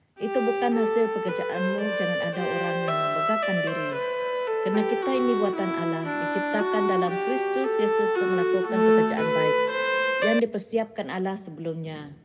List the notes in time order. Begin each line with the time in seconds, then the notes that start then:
0.20 G4
0.74 A4
1.28 B4
1.55 C5
1.81 D5
2.35 G4 C5
2.88 E5
3.42 D5
3.68 C5
3.94 B4
4.47 A4
4.75 G4
5.02 F#4
5.56 E4
6.07 D4
6.60 F#4
7.10 G4
7.64 A4
8.15 F#4
8.67 A3 A4
9.20 B4
9.70 C5
10.22 D5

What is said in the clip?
Itu bukan hasil pekerjaanmu, jangan ada orang yang membegahkan diri. Kerana kita ini buatan Allah, diciptakan dalam Kristus Yesus untuk melakukan pekerjaan baik yang dipersiapkan Allah sebelumnya.